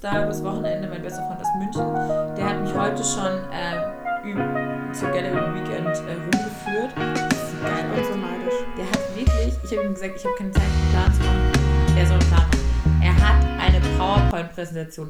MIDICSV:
0, 0, Header, 1, 5, 480
1, 0, Start_track
1, 0, Key_signature, -6, "minor"
1, 0, Tempo, 652174
1, 101, Time_signature, 4, 2, 24, 8
1, 10532, End_track
2, 0, Start_track
2, 0, Title_t, "Soft synth lead"
2, 0, Program_c, 0, 80
2, 102, Note_on_c, 0, 75, 106
2, 180, Note_off_c, 0, 75, 0
2, 468, Note_on_c, 0, 75, 76
2, 537, Note_off_c, 0, 75, 0
2, 823, Note_on_c, 0, 78, 81
2, 900, Note_off_c, 0, 78, 0
2, 1061, Note_on_c, 0, 80, 88
2, 1138, Note_off_c, 0, 80, 0
2, 1430, Note_on_c, 0, 78, 82
2, 1498, Note_off_c, 0, 78, 0
2, 1540, Note_on_c, 0, 75, 77
2, 1618, Note_off_c, 0, 75, 0
2, 1781, Note_on_c, 0, 75, 70
2, 1858, Note_off_c, 0, 75, 0
2, 2021, Note_on_c, 0, 73, 94
2, 2099, Note_off_c, 0, 73, 0
2, 2388, Note_on_c, 0, 73, 77
2, 2457, Note_off_c, 0, 73, 0
2, 2741, Note_on_c, 0, 75, 85
2, 2818, Note_off_c, 0, 75, 0
2, 2980, Note_on_c, 0, 77, 84
2, 3058, Note_off_c, 0, 77, 0
2, 3349, Note_on_c, 0, 75, 88
2, 3417, Note_off_c, 0, 75, 0
2, 3702, Note_on_c, 0, 73, 81
2, 3779, Note_off_c, 0, 73, 0
2, 3940, Note_on_c, 0, 75, 108
2, 4018, Note_off_c, 0, 75, 0
2, 4309, Note_on_c, 0, 75, 73
2, 4377, Note_off_c, 0, 75, 0
2, 4662, Note_on_c, 0, 78, 81
2, 4740, Note_off_c, 0, 78, 0
2, 4901, Note_on_c, 0, 80, 93
2, 4979, Note_off_c, 0, 80, 0
2, 5268, Note_on_c, 0, 78, 82
2, 5337, Note_off_c, 0, 78, 0
2, 5381, Note_on_c, 0, 75, 75
2, 5459, Note_off_c, 0, 75, 0
2, 5622, Note_on_c, 0, 75, 73
2, 5699, Note_off_c, 0, 75, 0
2, 5861, Note_on_c, 0, 71, 98
2, 5939, Note_off_c, 0, 71, 0
2, 6230, Note_on_c, 0, 71, 79
2, 6298, Note_off_c, 0, 71, 0
2, 6583, Note_on_c, 0, 73, 83
2, 6660, Note_off_c, 0, 73, 0
2, 6822, Note_on_c, 0, 75, 85
2, 6900, Note_off_c, 0, 75, 0
2, 7189, Note_on_c, 0, 73, 85
2, 7258, Note_off_c, 0, 73, 0
2, 7543, Note_on_c, 0, 71, 79
2, 7620, Note_off_c, 0, 71, 0
2, 10532, End_track
3, 0, Start_track
3, 0, Title_t, "Grand piano"
3, 0, Program_c, 1, 0
3, 87, Note_on_c, 1, 51, 69
3, 101, Note_on_c, 1, 58, 61
3, 115, Note_on_c, 1, 66, 73
3, 220, Control_c, 1, 64, 127
3, 888, Note_off_c, 1, 51, 0
3, 895, Note_off_c, 1, 58, 0
3, 903, Note_off_c, 1, 66, 0
3, 1287, Note_on_c, 1, 51, 72
3, 1301, Note_on_c, 1, 58, 66
3, 1316, Note_on_c, 1, 65, 81
3, 1694, Note_off_c, 1, 51, 0
3, 1701, Note_off_c, 1, 58, 0
3, 1709, Note_off_c, 1, 65, 0
3, 1767, Note_on_c, 1, 51, 69
3, 1781, Note_on_c, 1, 58, 58
3, 1796, Note_on_c, 1, 66, 73
3, 1974, Note_off_c, 1, 51, 0
3, 1981, Note_off_c, 1, 58, 0
3, 1988, Note_off_c, 1, 66, 0
3, 2007, Note_on_c, 1, 49, 67
3, 2021, Note_on_c, 1, 59, 63
3, 2030, Control_c, 1, 64, 0
3, 2036, Note_on_c, 1, 65, 75
3, 2156, Control_c, 1, 64, 127
3, 2808, Note_off_c, 1, 49, 0
3, 2816, Note_off_c, 1, 59, 0
3, 2823, Note_off_c, 1, 65, 0
3, 3206, Note_on_c, 1, 49, 73
3, 3220, Note_on_c, 1, 59, 67
3, 3235, Note_on_c, 1, 65, 83
3, 3614, Note_off_c, 1, 49, 0
3, 3621, Note_off_c, 1, 59, 0
3, 3628, Note_off_c, 1, 65, 0
3, 3686, Note_on_c, 1, 49, 66
3, 3700, Note_on_c, 1, 59, 59
3, 3714, Note_on_c, 1, 65, 70
3, 3893, Note_off_c, 1, 49, 0
3, 3901, Note_off_c, 1, 59, 0
3, 3908, Note_off_c, 1, 65, 0
3, 3925, Note_on_c, 1, 51, 69
3, 3939, Note_on_c, 1, 58, 62
3, 3950, Control_c, 1, 64, 0
3, 3954, Note_on_c, 1, 66, 77
3, 4097, Control_c, 1, 64, 127
3, 4727, Note_off_c, 1, 51, 0
3, 4734, Note_off_c, 1, 58, 0
3, 4742, Note_off_c, 1, 66, 0
3, 5125, Note_on_c, 1, 51, 69
3, 5140, Note_on_c, 1, 58, 66
3, 5154, Note_on_c, 1, 66, 84
3, 5533, Note_off_c, 1, 51, 0
3, 5541, Note_off_c, 1, 58, 0
3, 5548, Note_off_c, 1, 66, 0
3, 5606, Note_on_c, 1, 51, 66
3, 5622, Note_on_c, 1, 58, 61
3, 5635, Note_on_c, 1, 66, 74
3, 5814, Note_off_c, 1, 51, 0
3, 5821, Note_off_c, 1, 58, 0
3, 5828, Note_off_c, 1, 66, 0
3, 5846, Note_on_c, 1, 58, 70
3, 5860, Note_on_c, 1, 59, 65
3, 5869, Control_c, 1, 64, 0
3, 5875, Note_on_c, 1, 68, 76
3, 6020, Control_c, 1, 64, 127
3, 6648, Note_off_c, 1, 58, 0
3, 6655, Note_off_c, 1, 59, 0
3, 6663, Note_off_c, 1, 68, 0
3, 6830, Control_c, 1, 64, 0
3, 7766, Note_on_c, 1, 51, 86
3, 7780, Note_on_c, 1, 58, 78
3, 7795, Note_on_c, 1, 66, 95
3, 7910, Control_c, 1, 64, 127
3, 8173, Note_off_c, 1, 51, 0
3, 8181, Note_off_c, 1, 58, 0
3, 8188, Note_off_c, 1, 66, 0
3, 8245, Note_on_c, 1, 51, 93
3, 8260, Note_on_c, 1, 58, 84
3, 8275, Note_on_c, 1, 66, 103
3, 8453, Note_off_c, 1, 51, 0
3, 8460, Note_off_c, 1, 58, 0
3, 8468, Note_off_c, 1, 66, 0
3, 8485, Note_on_c, 1, 51, 87
3, 8499, Note_on_c, 1, 58, 81
3, 8514, Note_on_c, 1, 66, 96
3, 9287, Note_off_c, 1, 51, 0
3, 9295, Note_off_c, 1, 58, 0
3, 9302, Note_off_c, 1, 66, 0
3, 9685, Note_on_c, 1, 49, 83
3, 9700, Note_on_c, 1, 59, 78
3, 9711, Control_c, 1, 64, 0
3, 9714, Note_on_c, 1, 65, 91
3, 9832, Control_c, 1, 64, 127
3, 10093, Note_off_c, 1, 49, 0
3, 10101, Note_off_c, 1, 59, 0
3, 10108, Note_off_c, 1, 65, 0
3, 10168, Note_on_c, 1, 49, 95
3, 10182, Note_on_c, 1, 59, 83
3, 10197, Note_on_c, 1, 63, 102
3, 10374, Note_off_c, 1, 49, 0
3, 10382, Note_off_c, 1, 59, 0
3, 10389, Note_off_c, 1, 63, 0
3, 10407, Note_on_c, 1, 49, 84
3, 10422, Note_on_c, 1, 59, 77
3, 10436, Note_on_c, 1, 65, 98
3, 10532, Note_off_c, 1, 49, 0
3, 10532, Note_off_c, 1, 59, 0
3, 10532, Note_off_c, 1, 65, 0
3, 10532, End_track
4, 0, Start_track
4, 0, Title_t, "FM bass"
4, 0, Program_c, 2, 39
4, 7781, Note_on_c, 2, 39, 108
4, 8099, Note_off_c, 2, 39, 0
4, 8149, Note_on_c, 2, 34, 91
4, 8454, Note_off_c, 2, 34, 0
4, 8501, Note_on_c, 2, 37, 94
4, 8709, Note_off_c, 2, 37, 0
4, 8741, Note_on_c, 2, 39, 101
4, 9110, Note_on_c, 2, 34, 81
4, 9121, Note_off_c, 2, 39, 0
4, 9415, Note_off_c, 2, 34, 0
4, 9461, Note_on_c, 2, 39, 90
4, 9702, Note_on_c, 2, 37, 112
4, 9713, Note_off_c, 2, 39, 0
4, 9909, Note_off_c, 2, 37, 0
4, 10069, Note_on_c, 2, 37, 88
4, 10277, Note_off_c, 2, 37, 0
4, 10422, Note_on_c, 2, 35, 92
4, 10532, Note_off_c, 2, 35, 0
4, 10532, End_track
5, 0, Start_track
5, 0, Title_t, "Drums"
5, 4656, Note_on_c, 9, 26, 84
5, 4659, Note_on_c, 9, 38, 108
5, 4730, Note_off_c, 9, 26, 0
5, 4732, Note_off_c, 9, 38, 0
5, 5266, Note_on_c, 9, 37, 87
5, 5340, Note_off_c, 9, 37, 0
5, 5378, Note_on_c, 9, 26, 85
5, 5380, Note_on_c, 9, 38, 103
5, 5451, Note_off_c, 9, 26, 0
5, 5454, Note_off_c, 9, 38, 0
5, 6577, Note_on_c, 9, 26, 88
5, 6579, Note_on_c, 9, 38, 114
5, 6650, Note_off_c, 9, 26, 0
5, 6653, Note_off_c, 9, 38, 0
5, 6820, Note_on_c, 9, 36, 103
5, 6820, Note_on_c, 9, 49, 88
5, 6894, Note_off_c, 9, 36, 0
5, 6894, Note_off_c, 9, 49, 0
5, 7781, Note_on_c, 9, 36, 109
5, 7781, Note_on_c, 9, 49, 88
5, 7855, Note_off_c, 9, 36, 0
5, 7855, Note_off_c, 9, 49, 0
5, 8149, Note_on_c, 9, 36, 98
5, 8222, Note_off_c, 9, 36, 0
5, 8260, Note_on_c, 9, 42, 66
5, 8334, Note_off_c, 9, 42, 0
5, 8496, Note_on_c, 9, 26, 90
5, 8499, Note_on_c, 9, 38, 112
5, 8570, Note_off_c, 9, 26, 0
5, 8572, Note_off_c, 9, 38, 0
5, 8739, Note_on_c, 9, 42, 72
5, 8813, Note_off_c, 9, 42, 0
5, 8984, Note_on_c, 9, 38, 64
5, 9057, Note_off_c, 9, 38, 0
5, 9107, Note_on_c, 9, 37, 90
5, 9110, Note_on_c, 9, 36, 99
5, 9180, Note_off_c, 9, 37, 0
5, 9184, Note_off_c, 9, 36, 0
5, 9219, Note_on_c, 9, 26, 85
5, 9222, Note_on_c, 9, 38, 111
5, 9222, Note_on_c, 9, 42, 81
5, 9293, Note_off_c, 9, 26, 0
5, 9295, Note_off_c, 9, 38, 0
5, 9296, Note_off_c, 9, 42, 0
5, 9701, Note_on_c, 9, 42, 84
5, 9702, Note_on_c, 9, 36, 108
5, 9775, Note_off_c, 9, 36, 0
5, 9775, Note_off_c, 9, 42, 0
5, 10069, Note_on_c, 9, 36, 98
5, 10143, Note_off_c, 9, 36, 0
5, 10180, Note_on_c, 9, 42, 68
5, 10254, Note_off_c, 9, 42, 0
5, 10532, End_track
0, 0, End_of_file